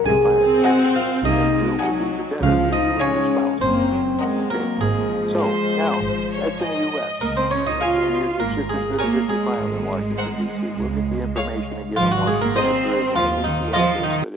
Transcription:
0.06 double bass section C2, cello section C3, viola section G#3, french horn section G#4, harpsichord G#5
0.37 viola section C4
0.65 french horn section F#4, violin section D#5 F#5 G#5, harpsichord F#5
0.96 french horn section F4, harpsichord F5
1.24 double bass section C2, cello section C3, viola section A#3, french horn section D#4, harpsichord D#5
1.54 viola section G#3
1.82 viola section F#3, violin section D#5 F#5 G#5
2.42 double bass section C#2, cello section C#3, viola section F3, french horn section F4, harpsichord F5
2.72 french horn section D#4, harpsichord D#5
3.01 viola section G#3, french horn section C#4, harpsichord C#5, violin section C#5 F5 G#5
3.61 double bass section F#1, cello section F#2, viola section A#3, french horn section C4, harpsichord C5
3.91 viola section F#3
4.20 viola section G#3, violin section A#4 D#5 F#5
4.50 viola section F#3, french horn section A#3, harpsichord A#4
4.80 double bass section G#1, cello section G#2, viola section F3, french horn section G#3, harpsichord G#4
5.41 violin section C5 F5
6.01 double bass section G#1, cello section G#2
6.32 violin section C#5
6.61 violin section D#5 G#5
7.21 double bass section C#2, cello section A#3, harpsichord A#4
7.37 cello section C4, harpsichord C5
7.51 cello section C#4, harpsichord C#5
7.67 cello section D#4, harpsichord D#5
7.80 cello section F4, viola section G#4, violin section C#5 G#5, harpsichord F5
8.40 double bass section G#1, cello section A#3, harpsichord A#4
8.69 cello section G#3, harpsichord G#4
8.99 cello section A#3, viola section G#4, harpsichord A#4, violin section C#5 G#5
9.29 cello section G#3, harpsichord G#4
9.59 double bass section G#1
10.18 viola section A#4, violin section C5 F#5
10.78 double bass section C#2
11.36 viola section G#4, violin section C#5 F5
11.96 double bass section G#1, cello section F3, harpsichord F4
12.12 cello section F#3, harpsichord F#4
12.26 cello section G#3, harpsichord G#4
12.42 cello section A#3, harpsichord A#4
12.55 cello section C4, viola section G#4, harpsichord C5, violin section D#5
13.15 double bass section D#2, cello section F3, harpsichord F4
13.44 cello section D#3, harpsichord D#4
13.73 cello section F3, harpsichord F4, viola section G#4, violin section D#5
14.04 cello section D#3, harpsichord D#4

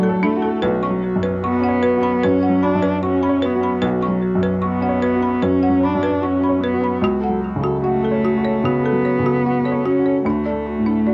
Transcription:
Already playing: upright piano A2 F#3 F#4 A4, cello F#3, viola A4
0.03 marimba A4
0.09 upright piano A4
0.23 cello A3, marimba D4
0.36 upright piano F#4
0.43 marimba A4
0.62 upright piano B1, viola F#4, marimba B4
0.83 viola C#4, marimba C#6
0.90 upright piano F#3
1.04 viola F#4
1.16 upright piano F#2
1.23 viola C#4, marimba B4
1.41 cello B3, viola F#4, upright piano F#4, marimba C#6
1.61 viola C#4, marimba F#5
1.69 upright piano C#5
1.82 viola F#4, marimba B4
1.97 viola C#4, upright piano F#4
2.03 marimba B5
2.20 viola F#4, marimba B4
2.24 upright piano F#2, cello C#4
2.40 viola C#4, marimba F#5
2.49 upright piano F#3
2.61 cello D4, viola F#4, marimba B5
2.75 upright piano F#2
2.81 viola C#4, marimba B4
3.01 cello C#4, viola F#4, upright piano F#4, marimba C#6
3.21 viola C#4, marimba B5
3.29 upright piano C#5
3.40 viola F#4, marimba B4
3.45 cello B3
3.55 upright piano F#4
3.60 viola C#4, marimba B5
3.80 upright piano B1, viola F#4, marimba B4
4.01 viola C#4, marimba C#6
4.08 upright piano F#3
4.21 viola F#4
4.35 upright piano F#2
4.41 viola C#4, marimba B4
4.61 cello B3, viola F#4, upright piano F#4, marimba C#6
4.81 viola C#4, marimba F#5
4.89 upright piano C#5
5.01 viola F#4, marimba B4
5.15 upright piano F#4
5.21 viola C#4, marimba B5
5.40 upright piano F#2, cello C#4, viola F#4, marimba B4
5.60 viola C#4, marimba F#5
5.69 upright piano F#3
5.80 cello D4, viola F#4, marimba B5
5.95 upright piano F#2
5.99 viola C#4, marimba B4
6.20 cello C#4, viola F#4, upright piano F#4, marimba C#6
6.41 viola C#4, marimba B5
6.49 upright piano C#5
6.61 cello B3, viola F#4, marimba B4
6.74 upright piano F#4
6.81 viola C#4, marimba B5
7.01 upright piano C#2, viola F#4, marimba F#4
7.21 viola A4, marimba F#5
7.29 upright piano F#3
7.41 viola F#4
7.56 upright piano C#3
7.61 marimba F#4, viola A4
7.82 cello A3, viola F#4, upright piano F#4, marimba F#5
8.02 viola A4, marimba A4
8.11 upright piano C#5
8.24 viola F#4, marimba F#4
8.37 upright piano F#4
8.43 viola A4, marimba C#5
8.62 upright piano C#3, cello B3, viola F#4, marimba F#4
8.83 viola A4, marimba A4
8.92 upright piano F#3
9.03 viola F#4, marimba C#5
9.19 upright piano C#3, viola A4
9.26 marimba F#4
9.44 viola F#4, upright piano F#4, marimba F#5
9.64 viola A4, marimba C#5
9.72 upright piano C#5
9.84 cello C#4, viola F#4, marimba F#4
9.99 upright piano F#4
10.05 viola A4, marimba C#5
10.25 upright piano D2, cello A3, marimba D4, viola F#4
10.46 viola A4, marimba D5
10.52 upright piano A3
10.66 viola F#4
10.79 upright piano A2
10.86 marimba D4, viola A4
11.06 viola F#4, upright piano F#4, marimba D5

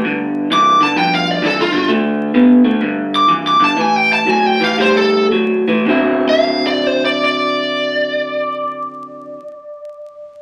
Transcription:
0.04 clean electric guitar G2 D3
0.50 clean electric guitar G2 E3, lead electric guitar D6
0.80 clean electric guitar G2 D3, lead electric guitar A5
0.96 clean electric guitar G2 F3, lead electric guitar G5
1.14 lead electric guitar F5
1.31 lead electric guitar D5
1.42 clean electric guitar G2 E3, lead electric guitar A4
1.61 lead electric guitar F4
1.72 clean electric guitar G2 D3
1.88 clean electric guitar D3 A3
2.34 clean electric guitar D3 B3
2.64 clean electric guitar D3 A3
2.81 clean electric guitar G2 D3
3.16 lead electric guitar D6
3.28 clean electric guitar G2 E3
3.48 lead electric guitar D6
3.60 clean electric guitar G2 D3
3.64 lead electric guitar A5
3.77 clean electric guitar A2 E3, lead electric guitar G#5
3.96 lead electric guitar G5
4.13 lead electric guitar A5
4.26 clean electric guitar A2 F#3, lead electric guitar G#5
4.46 lead electric guitar G5
4.60 clean electric guitar A2 E3, lead electric guitar F5
4.78 clean electric guitar A2 G3, lead electric guitar C5
4.97 lead electric guitar A4
5.31 clean electric guitar A2 F#3
5.68 clean electric guitar A2 E3
5.86 clean electric guitar D3 F#3 C4
5.90 clean electric guitar E4
6.29 lead electric guitar F5
6.67 lead electric guitar D5
6.87 lead electric guitar C5
7.05 lead electric guitar D5
7.24 lead electric guitar D5

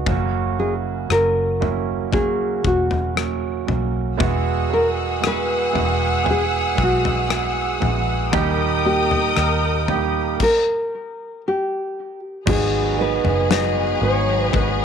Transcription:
0.06 fingered electric bass F#1, grand piano C#3 F#3 A#3 C#4 F#4, kick, floor tom
0.58 grand piano F#3 A#3 C#4 E4, nylon-string guitar G#4
1.08 fingered electric bass F#1, grand piano F#3 A#3 C#4 F#4, nylon-string guitar A#4, cross-stick
1.60 grand piano F#3 A#3 C#4 E4, floor tom
2.11 grand piano F#3 A#3 C#4 F#4, nylon-string guitar G#4, kick, floor tom
2.63 fingered electric bass E1, grand piano F#3 A#3 C#4 F#4, nylon-string guitar F#4, kick
2.91 floor tom
3.14 grand piano F#3 A#3 C#4 F#4, cross-stick
3.66 fingered electric bass B1, grand piano F#3 A#3 C#4 F#4, floor tom
4.17 fingered electric bass E1, grand piano B2 G#3 B3 E4 F#4, string section G#4 F#5 E6, kick, floor tom
4.69 grand piano G#3 B3 E4 F#4
4.73 nylon-string guitar A#4
5.20 grand piano G#3 B3 E4 F#4, cross-stick
5.27 nylon-string guitar B4
5.73 fingered electric bass E1, grand piano G#3 B3 E4 F#4, floor tom
6.23 grand piano G#3 B3 E4 G#4, floor tom
6.30 nylon-string guitar G#4
6.75 fingered electric bass B1, grand piano G#3 B3 E4 F#4, kick
6.83 nylon-string guitar F#4
7.05 floor tom
7.28 grand piano G#3 B3 E4 F#4, cross-stick
7.80 fingered electric bass A#1, grand piano G#3 B3 E4 F#4, floor tom
8.32 fingered electric bass D#2, grand piano A#2 G3 A#3 D#4 G4, string section A#4 G5 D#6, kick, floor tom
8.85 grand piano G3 A#3 D#4 A#4, nylon-string guitar G4
9.11 floor tom
9.37 fingered electric bass D#2, grand piano G3 A#3 D#4 A#4, cross-stick
9.88 grand piano G3 A#3 D#4 G4, floor tom
10.40 nylon-string guitar A#4, kick, crash
11.48 nylon-string guitar G4
12.46 fingered electric bass G#1, grand piano G#2 D#3 G#3 B3 D#4 F#4, string section F#3 B3 G#4, nylon-string guitar G#4, kick, floor tom, crash
12.98 grand piano G#3 B3 D#4 G#4, nylon-string guitar B4
13.24 fingered electric bass F#1, floor tom
13.50 grand piano G#3 B3 D#4 F#4, nylon-string guitar D#5, snare
14.01 fingered electric bass G#1, grand piano G#3 B3 D#4 F#4, nylon-string guitar C#5
14.45 nylon-string guitar B4
14.52 fingered electric bass G#1, grand piano G#3 B3 D#4 F#4, nylon-string guitar B4, kick, floor tom

